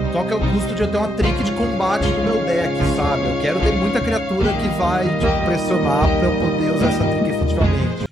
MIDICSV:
0, 0, Header, 1, 10, 480
1, 0, Start_track
1, 0, Tempo, 798935
1, 729, Time_signature, 4, 2, 24, 8
1, 4842, End_track
2, 0, Start_track
2, 0, Title_t, "Trumpet section"
2, 0, Program_c, 0, 61
2, 0, Note_on_c, 0, 75, 71
2, 705, Note_off_c, 0, 75, 0
2, 730, Note_on_c, 0, 73, 86
2, 2626, Note_off_c, 0, 73, 0
2, 2657, Note_on_c, 0, 75, 91
2, 4473, Note_off_c, 0, 75, 0
2, 4575, Note_on_c, 0, 72, 105
2, 4842, Note_off_c, 0, 72, 0
2, 4842, End_track
3, 0, Start_track
3, 0, Title_t, "Violin section"
3, 0, Program_c, 1, 48
3, 0, Note_on_c, 1, 72, 78
3, 706, Note_off_c, 1, 72, 0
3, 729, Note_on_c, 1, 77, 86
3, 3129, Note_off_c, 1, 77, 0
3, 3133, Note_on_c, 1, 75, 86
3, 4569, Note_on_c, 1, 72, 97
3, 4571, Note_off_c, 1, 75, 0
3, 4842, Note_off_c, 1, 72, 0
3, 4842, End_track
4, 0, Start_track
4, 0, Title_t, "Violin section"
4, 0, Program_c, 2, 48
4, 26, Note_on_c, 2, 63, 73
4, 70, Note_off_c, 2, 63, 0
4, 246, Note_on_c, 2, 63, 81
4, 359, Note_off_c, 2, 63, 0
4, 379, Note_on_c, 2, 63, 68
4, 425, Note_off_c, 2, 63, 0
4, 734, Note_on_c, 2, 65, 97
4, 840, Note_off_c, 2, 65, 0
4, 847, Note_on_c, 2, 65, 59
4, 896, Note_off_c, 2, 65, 0
4, 973, Note_on_c, 2, 65, 55
4, 1020, Note_off_c, 2, 65, 0
4, 1099, Note_on_c, 2, 65, 62
4, 1145, Note_off_c, 2, 65, 0
4, 1222, Note_on_c, 2, 65, 86
4, 1328, Note_off_c, 2, 65, 0
4, 1341, Note_on_c, 2, 65, 54
4, 1387, Note_off_c, 2, 65, 0
4, 1576, Note_on_c, 2, 65, 62
4, 1623, Note_off_c, 2, 65, 0
4, 1689, Note_on_c, 2, 65, 76
4, 1801, Note_off_c, 2, 65, 0
4, 1821, Note_on_c, 2, 65, 58
4, 1866, Note_off_c, 2, 65, 0
4, 1926, Note_on_c, 2, 65, 63
4, 1974, Note_off_c, 2, 65, 0
4, 2171, Note_on_c, 2, 65, 90
4, 2282, Note_off_c, 2, 65, 0
4, 2289, Note_on_c, 2, 65, 65
4, 2337, Note_off_c, 2, 65, 0
4, 2654, Note_on_c, 2, 67, 95
4, 2764, Note_off_c, 2, 67, 0
4, 2780, Note_on_c, 2, 67, 71
4, 2826, Note_off_c, 2, 67, 0
4, 2892, Note_on_c, 2, 67, 56
4, 2940, Note_off_c, 2, 67, 0
4, 3021, Note_on_c, 2, 67, 70
4, 3067, Note_off_c, 2, 67, 0
4, 3138, Note_on_c, 2, 67, 104
4, 3246, Note_off_c, 2, 67, 0
4, 3268, Note_on_c, 2, 67, 59
4, 3312, Note_off_c, 2, 67, 0
4, 3507, Note_on_c, 2, 67, 73
4, 3552, Note_off_c, 2, 67, 0
4, 3620, Note_on_c, 2, 67, 97
4, 3727, Note_off_c, 2, 67, 0
4, 3735, Note_on_c, 2, 67, 66
4, 3782, Note_off_c, 2, 67, 0
4, 3855, Note_on_c, 2, 67, 85
4, 3902, Note_off_c, 2, 67, 0
4, 4093, Note_on_c, 2, 67, 90
4, 4203, Note_off_c, 2, 67, 0
4, 4209, Note_on_c, 2, 67, 91
4, 4257, Note_off_c, 2, 67, 0
4, 4586, Note_on_c, 2, 68, 100
4, 4685, Note_off_c, 2, 68, 0
4, 4693, Note_on_c, 2, 68, 79
4, 4740, Note_off_c, 2, 68, 0
4, 4817, Note_on_c, 2, 68, 56
4, 4842, Note_off_c, 2, 68, 0
4, 4842, End_track
5, 0, Start_track
5, 0, Title_t, "French horn section"
5, 0, Program_c, 3, 60
5, 0, Note_on_c, 3, 60, 63
5, 0, Note_on_c, 3, 67, 70
5, 703, Note_off_c, 3, 67, 0
5, 704, Note_off_c, 3, 60, 0
5, 731, Note_on_c, 3, 65, 82
5, 733, Note_on_c, 3, 61, 85
5, 2554, Note_off_c, 3, 61, 0
5, 2554, Note_off_c, 3, 65, 0
5, 2656, Note_on_c, 3, 58, 95
5, 2657, Note_on_c, 3, 63, 90
5, 4548, Note_off_c, 3, 58, 0
5, 4549, Note_off_c, 3, 63, 0
5, 4573, Note_on_c, 3, 65, 111
5, 4576, Note_on_c, 3, 56, 117
5, 4842, Note_off_c, 3, 56, 0
5, 4842, Note_off_c, 3, 65, 0
5, 4842, End_track
6, 0, Start_track
6, 0, Title_t, "Viola section"
6, 0, Program_c, 4, 48
6, 19, Note_on_c, 4, 55, 60
6, 65, Note_off_c, 4, 55, 0
6, 250, Note_on_c, 4, 55, 75
6, 361, Note_off_c, 4, 55, 0
6, 375, Note_on_c, 4, 55, 63
6, 422, Note_off_c, 4, 55, 0
6, 735, Note_on_c, 4, 53, 89
6, 844, Note_off_c, 4, 53, 0
6, 858, Note_on_c, 4, 53, 65
6, 904, Note_off_c, 4, 53, 0
6, 973, Note_on_c, 4, 53, 60
6, 1020, Note_off_c, 4, 53, 0
6, 1093, Note_on_c, 4, 53, 54
6, 1140, Note_off_c, 4, 53, 0
6, 1207, Note_on_c, 4, 53, 82
6, 1320, Note_off_c, 4, 53, 0
6, 1328, Note_on_c, 4, 53, 61
6, 1376, Note_off_c, 4, 53, 0
6, 1558, Note_on_c, 4, 53, 57
6, 1606, Note_off_c, 4, 53, 0
6, 1678, Note_on_c, 4, 53, 87
6, 1787, Note_off_c, 4, 53, 0
6, 1794, Note_on_c, 4, 53, 60
6, 1842, Note_off_c, 4, 53, 0
6, 1930, Note_on_c, 4, 53, 67
6, 1978, Note_off_c, 4, 53, 0
6, 2159, Note_on_c, 4, 53, 71
6, 2270, Note_off_c, 4, 53, 0
6, 2277, Note_on_c, 4, 53, 73
6, 2325, Note_off_c, 4, 53, 0
6, 2644, Note_on_c, 4, 58, 102
6, 2758, Note_off_c, 4, 58, 0
6, 2774, Note_on_c, 4, 58, 71
6, 2821, Note_off_c, 4, 58, 0
6, 2885, Note_on_c, 4, 58, 61
6, 2934, Note_off_c, 4, 58, 0
6, 3006, Note_on_c, 4, 58, 64
6, 3054, Note_off_c, 4, 58, 0
6, 3132, Note_on_c, 4, 58, 111
6, 3242, Note_off_c, 4, 58, 0
6, 3254, Note_on_c, 4, 58, 69
6, 3301, Note_off_c, 4, 58, 0
6, 3491, Note_on_c, 4, 58, 72
6, 3539, Note_off_c, 4, 58, 0
6, 3607, Note_on_c, 4, 58, 96
6, 3720, Note_off_c, 4, 58, 0
6, 3731, Note_on_c, 4, 58, 71
6, 3779, Note_off_c, 4, 58, 0
6, 3849, Note_on_c, 4, 58, 71
6, 3897, Note_off_c, 4, 58, 0
6, 4087, Note_on_c, 4, 58, 97
6, 4200, Note_off_c, 4, 58, 0
6, 4212, Note_on_c, 4, 58, 81
6, 4260, Note_off_c, 4, 58, 0
6, 4569, Note_on_c, 4, 56, 108
6, 4680, Note_off_c, 4, 56, 0
6, 4690, Note_on_c, 4, 56, 78
6, 4738, Note_off_c, 4, 56, 0
6, 4802, Note_on_c, 4, 56, 61
6, 4842, Note_off_c, 4, 56, 0
6, 4842, End_track
7, 0, Start_track
7, 0, Title_t, "Trombone section"
7, 0, Program_c, 5, 61
7, 0, Note_on_c, 5, 48, 69
7, 0, Note_on_c, 5, 55, 67
7, 705, Note_off_c, 5, 48, 0
7, 727, Note_off_c, 5, 55, 0
7, 737, Note_on_c, 5, 44, 69
7, 737, Note_on_c, 5, 56, 76
7, 2551, Note_off_c, 5, 44, 0
7, 2551, Note_off_c, 5, 56, 0
7, 2653, Note_on_c, 5, 46, 84
7, 2657, Note_on_c, 5, 55, 89
7, 4547, Note_off_c, 5, 46, 0
7, 4569, Note_on_c, 5, 48, 103
7, 4572, Note_on_c, 5, 53, 94
7, 4573, Note_off_c, 5, 55, 0
7, 4842, Note_off_c, 5, 48, 0
7, 4842, Note_off_c, 5, 53, 0
7, 4842, End_track
8, 0, Start_track
8, 0, Title_t, "Cello section"
8, 0, Program_c, 6, 48
8, 10, Note_on_c, 6, 36, 66
8, 58, Note_off_c, 6, 36, 0
8, 254, Note_on_c, 6, 36, 77
8, 301, Note_off_c, 6, 36, 0
8, 369, Note_on_c, 6, 36, 52
8, 417, Note_off_c, 6, 36, 0
8, 728, Note_on_c, 6, 37, 87
8, 776, Note_off_c, 6, 37, 0
8, 856, Note_on_c, 6, 37, 66
8, 902, Note_off_c, 6, 37, 0
8, 974, Note_on_c, 6, 37, 65
8, 1021, Note_off_c, 6, 37, 0
8, 1096, Note_on_c, 6, 37, 61
8, 1143, Note_off_c, 6, 37, 0
8, 1217, Note_on_c, 6, 37, 91
8, 1263, Note_off_c, 6, 37, 0
8, 1337, Note_on_c, 6, 37, 67
8, 1384, Note_off_c, 6, 37, 0
8, 1574, Note_on_c, 6, 37, 64
8, 1621, Note_off_c, 6, 37, 0
8, 1697, Note_on_c, 6, 37, 84
8, 1744, Note_off_c, 6, 37, 0
8, 1826, Note_on_c, 6, 37, 68
8, 1871, Note_off_c, 6, 37, 0
8, 1953, Note_on_c, 6, 37, 66
8, 1996, Note_off_c, 6, 37, 0
8, 2180, Note_on_c, 6, 37, 92
8, 2226, Note_off_c, 6, 37, 0
8, 2303, Note_on_c, 6, 37, 65
8, 2348, Note_off_c, 6, 37, 0
8, 2661, Note_on_c, 6, 39, 93
8, 2707, Note_off_c, 6, 39, 0
8, 2780, Note_on_c, 6, 39, 68
8, 2826, Note_off_c, 6, 39, 0
8, 2899, Note_on_c, 6, 39, 78
8, 2945, Note_off_c, 6, 39, 0
8, 3021, Note_on_c, 6, 39, 76
8, 3066, Note_off_c, 6, 39, 0
8, 3130, Note_on_c, 6, 39, 104
8, 3178, Note_off_c, 6, 39, 0
8, 3254, Note_on_c, 6, 39, 80
8, 3301, Note_off_c, 6, 39, 0
8, 3498, Note_on_c, 6, 39, 69
8, 3544, Note_off_c, 6, 39, 0
8, 3620, Note_on_c, 6, 39, 93
8, 3666, Note_off_c, 6, 39, 0
8, 3733, Note_on_c, 6, 39, 78
8, 3780, Note_off_c, 6, 39, 0
8, 3856, Note_on_c, 6, 39, 84
8, 3903, Note_off_c, 6, 39, 0
8, 4091, Note_on_c, 6, 39, 86
8, 4138, Note_off_c, 6, 39, 0
8, 4210, Note_on_c, 6, 39, 67
8, 4258, Note_off_c, 6, 39, 0
8, 4566, Note_on_c, 6, 41, 116
8, 4614, Note_off_c, 6, 41, 0
8, 4686, Note_on_c, 6, 41, 73
8, 4734, Note_off_c, 6, 41, 0
8, 4811, Note_on_c, 6, 41, 88
8, 4842, Note_off_c, 6, 41, 0
8, 4842, End_track
9, 0, Start_track
9, 0, Title_t, "Double bass section"
9, 0, Program_c, 7, 48
9, 3, Note_on_c, 7, 36, 60
9, 52, Note_off_c, 7, 36, 0
9, 236, Note_on_c, 7, 36, 91
9, 284, Note_off_c, 7, 36, 0
9, 724, Note_on_c, 7, 37, 88
9, 772, Note_off_c, 7, 37, 0
9, 965, Note_on_c, 7, 37, 62
9, 1013, Note_off_c, 7, 37, 0
9, 1207, Note_on_c, 7, 37, 92
9, 1255, Note_off_c, 7, 37, 0
9, 1684, Note_on_c, 7, 37, 92
9, 1733, Note_off_c, 7, 37, 0
9, 1927, Note_on_c, 7, 37, 66
9, 1975, Note_off_c, 7, 37, 0
9, 2168, Note_on_c, 7, 37, 89
9, 2216, Note_off_c, 7, 37, 0
9, 2646, Note_on_c, 7, 39, 90
9, 2694, Note_off_c, 7, 39, 0
9, 2888, Note_on_c, 7, 39, 67
9, 2936, Note_off_c, 7, 39, 0
9, 3126, Note_on_c, 7, 39, 94
9, 3174, Note_off_c, 7, 39, 0
9, 3607, Note_on_c, 7, 39, 101
9, 3655, Note_off_c, 7, 39, 0
9, 3850, Note_on_c, 7, 39, 78
9, 3898, Note_off_c, 7, 39, 0
9, 4092, Note_on_c, 7, 39, 99
9, 4140, Note_off_c, 7, 39, 0
9, 4571, Note_on_c, 7, 29, 104
9, 4619, Note_off_c, 7, 29, 0
9, 4807, Note_on_c, 7, 29, 75
9, 4842, Note_off_c, 7, 29, 0
9, 4842, End_track
10, 0, Start_track
10, 0, Title_t, "Taiko and cinematic ensemble drums"
10, 249, Note_on_c, 9, 41, 84
10, 309, Note_off_c, 9, 41, 0
10, 491, Note_on_c, 9, 43, 62
10, 551, Note_off_c, 9, 43, 0
10, 728, Note_on_c, 9, 41, 94
10, 788, Note_off_c, 9, 41, 0
10, 1206, Note_on_c, 9, 41, 81
10, 1266, Note_off_c, 9, 41, 0
10, 1689, Note_on_c, 9, 41, 86
10, 1749, Note_off_c, 9, 41, 0
10, 1812, Note_on_c, 9, 43, 55
10, 1873, Note_off_c, 9, 43, 0
10, 2173, Note_on_c, 9, 41, 84
10, 2233, Note_off_c, 9, 41, 0
10, 2414, Note_on_c, 9, 43, 60
10, 2474, Note_off_c, 9, 43, 0
10, 2655, Note_on_c, 9, 41, 111
10, 2715, Note_off_c, 9, 41, 0
10, 3136, Note_on_c, 9, 41, 84
10, 3196, Note_off_c, 9, 41, 0
10, 3613, Note_on_c, 9, 41, 88
10, 3673, Note_off_c, 9, 41, 0
10, 3731, Note_on_c, 9, 43, 58
10, 3791, Note_off_c, 9, 43, 0
10, 4091, Note_on_c, 9, 48, 91
10, 4151, Note_off_c, 9, 48, 0
10, 4209, Note_on_c, 9, 45, 87
10, 4269, Note_off_c, 9, 45, 0
10, 4333, Note_on_c, 9, 48, 107
10, 4393, Note_off_c, 9, 48, 0
10, 4452, Note_on_c, 9, 43, 97
10, 4512, Note_off_c, 9, 43, 0
10, 4571, Note_on_c, 9, 41, 97
10, 4632, Note_off_c, 9, 41, 0
10, 4842, End_track
0, 0, End_of_file